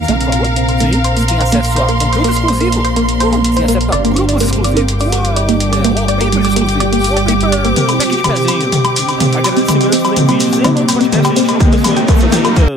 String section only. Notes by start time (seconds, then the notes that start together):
Already playing: A#4 F5
0.95 C6
3.92 G4
4.34 D6
4.76 G5
7.76 C4
11.60 D#4
11.97 A#4
12.19 F5